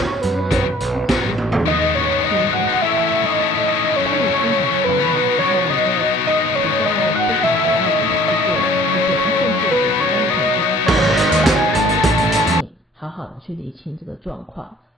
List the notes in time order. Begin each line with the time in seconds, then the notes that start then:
Already playing: C#5
0.21 F#2 B4, closed hi-hat
0.51 D#3 F#3 B3 D#4, kick, closed hi-hat
0.65 muted distorted electric guitar stroke
0.80 B1, closed hi-hat
1.09 D#3 F#3 B3 D#4, kick, snare, closed hi-hat
1.25 A1
1.38 high tom
1.52 floor tom
1.66 G#2 D#3 G#3 B3 D#4 G#4 B4 D#5 F#5
1.95 D#3 G#3 B3 D#4 C#5
2.09 G#3 B3 D#4
2.24 G#2 D#3 G#3 B3 D#4 D#5
2.38 G#3 B3 D#4
2.53 F#5, muted distorted electric guitar stroke
2.67 G#3 B3 D#4
2.82 A2 E3 A3 C#4 E4 A4 C#5 E5 A5
2.97 A3 C#4 E4
3.11 E3 A3 C#4 E4
3.25 D#5
3.40 A2 E3 A3 C#4 E4
3.55 A3 C#4 E4
3.68 E3 A3 C#4 D#5
3.72 E4
3.96 F#2 C#3 F#3 A4 C#5 F#5
4.00 A3 C#4
4.27 C#3 F#3 A3 C#4
4.40 F#3 A3 C#4
4.55 F#2 C#3 F#3 A3 C#4
4.69 F#3 A3 C#4
4.84 B4, muted distorted electric guitar stroke
4.99 F#3 A3 C#4
5.13 B2 F#3 B3 D#4 F#4 B4
5.28 F#3 B3 D#4
5.39 B2 C#5
5.44 F#3 B3 D#4
5.70 B2 F#3 B3 D#4 D#5
5.85 F#3 B3 D#4
5.99 B2 F#3 B3 D#4
6.27 G#2 D#3 G#3 B3 D#4 G#4 D#5
6.55 D#3 G#3 B3 C#5
6.60 D#4
6.71 G#3 B3 D#4
6.86 G#2 D#3 G#3 B3 D#4 D#5
7.00 G#3 B3 D#4
7.15 F#5, muted distorted electric guitar stroke
7.29 G#3 B3 D#4
7.43 A2 E3 A3 C#4 E4 A4 C#5 E5 A5
7.58 A3 C#4 E4
7.72 E3 A3 C#4 E4
7.86 D#5
8.01 A2 E3 A3 C#4 E4
8.15 A3 C#4 E4
8.28 E3 A3 C#4 D#5
8.32 E4
8.56 F#2 C#3 A4 C#5 F#5
8.60 F#3 A3 C#4
8.87 C#3 F#3 A3 C#4
9.01 F#3 A3 C#4
9.16 F#2 C#3 F#3 A3 C#4
9.30 F#3 A3 C#4
9.45 muted distorted electric guitar stroke
9.59 F#3 A3 C#4
9.71 B2 F#3 D#4 F#4 B4
9.75 B3 D#4
9.88 F#3 B3 D#4
10.00 B2 F#3 B3 C#5
10.05 D#4
10.30 B2 F#3 B3 D#4 D#5
10.45 F#3 B3 D#4
10.60 B2 F#3 B3 D#4
10.86 G#1 G#2 F#3 D#4 G#4 C#5, kick, tambourine, crash
10.90 D#3 G#3 B3 D#4
11.04 tambourine
11.17 D#3 G#3 B3 D#4 D#5, closed hi-hat
11.32 D#2 G#3 B3 D#4, muted clean electric guitar stroke, closed hi-hat, tambourine
11.44 G#2 D#3 G#5, kick, snare, closed hi-hat, tambourine
11.48 F#3 G#3 B3 D#4
11.61 G#3 B3 D#4
11.73 G#1 D#3 F#3 B3 A5, muted distorted electric guitar stroke, closed hi-hat
11.78 D#4
11.89 G#3 B3 D#4, muted clean electric guitar stroke, closed hi-hat
12.03 A1 A2 E3 A3 C#4 E4 A4 C#5 A5, kick, closed hi-hat
12.07 E4
12.18 A3 C#4 E4, closed hi-hat
12.32 E3 A3 C#4 E4, closed hi-hat, tambourine
12.47 E2 C#4 E4, closed hi-hat, tambourine
12.51 A3